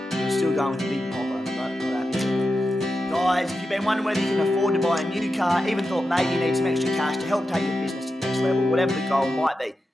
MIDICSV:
0, 0, Header, 1, 2, 480
1, 0, Start_track
1, 0, Tempo, 674157
1, 83, Time_signature, 3, 2, 24, 8
1, 6743, End_track
2, 0, Start_track
2, 0, Title_t, "Steel-string acoustic guitar"
2, 0, Program_c, 0, 25
2, 0, Note_on_c, 0, 55, 42
2, 0, Note_on_c, 0, 59, 48
2, 0, Note_on_c, 0, 62, 50
2, 0, Note_on_c, 0, 67, 54
2, 72, Note_off_c, 0, 55, 0
2, 76, Note_off_c, 0, 67, 0
2, 76, Note_on_c, 0, 48, 86
2, 77, Note_off_c, 0, 59, 0
2, 80, Note_on_c, 0, 60, 84
2, 81, Note_off_c, 0, 62, 0
2, 81, Note_on_c, 0, 55, 91
2, 84, Note_on_c, 0, 67, 93
2, 86, Note_on_c, 0, 64, 89
2, 560, Note_off_c, 0, 48, 0
2, 560, Note_off_c, 0, 55, 0
2, 563, Note_on_c, 0, 55, 72
2, 564, Note_off_c, 0, 60, 0
2, 567, Note_on_c, 0, 60, 70
2, 568, Note_off_c, 0, 64, 0
2, 571, Note_off_c, 0, 67, 0
2, 571, Note_on_c, 0, 64, 74
2, 574, Note_on_c, 0, 67, 64
2, 786, Note_off_c, 0, 67, 0
2, 795, Note_off_c, 0, 64, 0
2, 795, Note_on_c, 0, 67, 55
2, 802, Note_off_c, 0, 60, 0
2, 803, Note_off_c, 0, 55, 0
2, 804, Note_on_c, 0, 64, 48
2, 811, Note_on_c, 0, 60, 48
2, 1033, Note_off_c, 0, 60, 0
2, 1033, Note_off_c, 0, 64, 0
2, 1037, Note_on_c, 0, 55, 64
2, 1039, Note_off_c, 0, 67, 0
2, 1042, Note_on_c, 0, 60, 68
2, 1042, Note_on_c, 0, 64, 65
2, 1047, Note_on_c, 0, 67, 81
2, 1273, Note_off_c, 0, 67, 0
2, 1276, Note_off_c, 0, 64, 0
2, 1280, Note_off_c, 0, 55, 0
2, 1281, Note_on_c, 0, 67, 56
2, 1283, Note_off_c, 0, 60, 0
2, 1285, Note_on_c, 0, 64, 54
2, 1295, Note_on_c, 0, 60, 46
2, 1511, Note_off_c, 0, 60, 0
2, 1513, Note_on_c, 0, 48, 83
2, 1514, Note_off_c, 0, 64, 0
2, 1514, Note_off_c, 0, 67, 0
2, 1517, Note_on_c, 0, 55, 86
2, 1519, Note_on_c, 0, 60, 102
2, 1522, Note_on_c, 0, 64, 92
2, 1523, Note_on_c, 0, 67, 89
2, 1988, Note_off_c, 0, 55, 0
2, 1994, Note_off_c, 0, 60, 0
2, 1997, Note_on_c, 0, 55, 70
2, 1998, Note_off_c, 0, 48, 0
2, 2000, Note_off_c, 0, 64, 0
2, 2003, Note_off_c, 0, 67, 0
2, 2003, Note_on_c, 0, 60, 70
2, 2008, Note_on_c, 0, 64, 71
2, 2011, Note_on_c, 0, 67, 72
2, 2228, Note_off_c, 0, 67, 0
2, 2236, Note_off_c, 0, 64, 0
2, 2236, Note_on_c, 0, 67, 52
2, 2240, Note_off_c, 0, 55, 0
2, 2243, Note_off_c, 0, 60, 0
2, 2244, Note_on_c, 0, 64, 53
2, 2252, Note_on_c, 0, 60, 42
2, 2470, Note_off_c, 0, 60, 0
2, 2474, Note_on_c, 0, 55, 60
2, 2478, Note_off_c, 0, 64, 0
2, 2479, Note_on_c, 0, 60, 67
2, 2480, Note_off_c, 0, 67, 0
2, 2486, Note_on_c, 0, 64, 67
2, 2488, Note_on_c, 0, 67, 69
2, 2703, Note_off_c, 0, 67, 0
2, 2710, Note_off_c, 0, 64, 0
2, 2711, Note_on_c, 0, 67, 51
2, 2716, Note_off_c, 0, 60, 0
2, 2719, Note_off_c, 0, 55, 0
2, 2719, Note_on_c, 0, 64, 53
2, 2725, Note_on_c, 0, 60, 46
2, 2947, Note_off_c, 0, 60, 0
2, 2947, Note_off_c, 0, 64, 0
2, 2949, Note_off_c, 0, 67, 0
2, 2951, Note_on_c, 0, 48, 84
2, 2952, Note_on_c, 0, 55, 95
2, 2956, Note_on_c, 0, 60, 94
2, 2956, Note_on_c, 0, 64, 100
2, 2958, Note_on_c, 0, 67, 97
2, 3426, Note_off_c, 0, 55, 0
2, 3429, Note_on_c, 0, 55, 67
2, 3431, Note_off_c, 0, 60, 0
2, 3434, Note_off_c, 0, 64, 0
2, 3434, Note_on_c, 0, 60, 75
2, 3437, Note_off_c, 0, 67, 0
2, 3437, Note_on_c, 0, 64, 77
2, 3438, Note_off_c, 0, 48, 0
2, 3440, Note_on_c, 0, 67, 66
2, 3663, Note_off_c, 0, 67, 0
2, 3671, Note_off_c, 0, 64, 0
2, 3672, Note_on_c, 0, 67, 49
2, 3676, Note_off_c, 0, 60, 0
2, 3677, Note_off_c, 0, 55, 0
2, 3680, Note_on_c, 0, 64, 45
2, 3684, Note_on_c, 0, 60, 42
2, 3912, Note_off_c, 0, 64, 0
2, 3913, Note_off_c, 0, 60, 0
2, 3913, Note_on_c, 0, 55, 74
2, 3918, Note_off_c, 0, 67, 0
2, 3921, Note_on_c, 0, 60, 70
2, 3921, Note_on_c, 0, 64, 76
2, 3927, Note_on_c, 0, 67, 69
2, 4149, Note_off_c, 0, 67, 0
2, 4157, Note_on_c, 0, 67, 62
2, 4158, Note_off_c, 0, 55, 0
2, 4159, Note_off_c, 0, 64, 0
2, 4163, Note_off_c, 0, 60, 0
2, 4167, Note_on_c, 0, 64, 55
2, 4173, Note_on_c, 0, 60, 49
2, 4390, Note_off_c, 0, 60, 0
2, 4391, Note_off_c, 0, 64, 0
2, 4391, Note_on_c, 0, 48, 89
2, 4393, Note_off_c, 0, 67, 0
2, 4393, Note_on_c, 0, 55, 83
2, 4399, Note_on_c, 0, 60, 108
2, 4399, Note_on_c, 0, 64, 102
2, 4402, Note_on_c, 0, 67, 101
2, 4868, Note_off_c, 0, 55, 0
2, 4870, Note_off_c, 0, 60, 0
2, 4876, Note_off_c, 0, 64, 0
2, 4876, Note_on_c, 0, 55, 68
2, 4877, Note_off_c, 0, 48, 0
2, 4879, Note_off_c, 0, 67, 0
2, 4879, Note_on_c, 0, 60, 65
2, 4884, Note_on_c, 0, 64, 79
2, 4887, Note_on_c, 0, 67, 83
2, 5111, Note_off_c, 0, 67, 0
2, 5120, Note_off_c, 0, 55, 0
2, 5120, Note_off_c, 0, 64, 0
2, 5120, Note_on_c, 0, 67, 52
2, 5121, Note_off_c, 0, 60, 0
2, 5128, Note_on_c, 0, 64, 46
2, 5137, Note_on_c, 0, 60, 40
2, 5359, Note_off_c, 0, 60, 0
2, 5362, Note_off_c, 0, 67, 0
2, 5366, Note_off_c, 0, 64, 0
2, 5367, Note_on_c, 0, 55, 75
2, 5368, Note_on_c, 0, 60, 70
2, 5374, Note_on_c, 0, 64, 74
2, 5375, Note_on_c, 0, 67, 74
2, 5598, Note_off_c, 0, 67, 0
2, 5602, Note_off_c, 0, 64, 0
2, 5605, Note_off_c, 0, 55, 0
2, 5606, Note_off_c, 0, 60, 0
2, 5606, Note_on_c, 0, 67, 55
2, 5611, Note_on_c, 0, 64, 54
2, 5617, Note_on_c, 0, 60, 41
2, 5844, Note_off_c, 0, 60, 0
2, 5845, Note_off_c, 0, 67, 0
2, 5847, Note_off_c, 0, 64, 0
2, 5850, Note_on_c, 0, 48, 82
2, 5851, Note_on_c, 0, 55, 92
2, 5853, Note_on_c, 0, 60, 86
2, 5855, Note_on_c, 0, 64, 98
2, 5857, Note_on_c, 0, 67, 97
2, 6319, Note_off_c, 0, 55, 0
2, 6323, Note_off_c, 0, 60, 0
2, 6326, Note_off_c, 0, 48, 0
2, 6326, Note_off_c, 0, 64, 0
2, 6327, Note_on_c, 0, 55, 79
2, 6330, Note_off_c, 0, 67, 0
2, 6331, Note_on_c, 0, 60, 71
2, 6335, Note_on_c, 0, 64, 69
2, 6339, Note_on_c, 0, 67, 82
2, 6555, Note_off_c, 0, 67, 0
2, 6563, Note_off_c, 0, 64, 0
2, 6564, Note_on_c, 0, 67, 59
2, 6565, Note_off_c, 0, 55, 0
2, 6567, Note_off_c, 0, 60, 0
2, 6572, Note_on_c, 0, 64, 46
2, 6577, Note_on_c, 0, 60, 42
2, 6743, Note_off_c, 0, 60, 0
2, 6743, Note_off_c, 0, 64, 0
2, 6743, Note_off_c, 0, 67, 0
2, 6743, End_track
0, 0, End_of_file